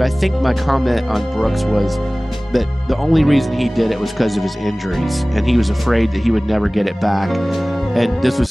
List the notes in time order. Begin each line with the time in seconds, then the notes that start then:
Already playing: C#2 F3 G#3 C4 G#4 C5 F5 C6
0.33 C4
0.56 snare, hi-hat pedal
0.93 B3
1.14 snare
1.21 C4
1.43 G#1 F3, brush sweep
1.47 G#3 C4
2.31 snare, hi-hat pedal
2.61 C2
2.90 A1
3.16 G#1 F#3 D#5 F#5 B5, brush sweep
3.22 B3
3.27 D#4
4.05 snare, hi-hat pedal
4.90 C#2 F3 F4 C#5 D5, brush sweep, snare
4.97 B3
5.02 D4
5.79 snare, hi-hat pedal
6.64 F#2 G#4 C5 F5 A#5, brush sweep
7.26 F3 A#3
7.30 C#4
7.52 snare, hi-hat pedal
7.82 G#2
7.88 B3
8.11 F2
8.19 C#4
8.39 C#2 D#5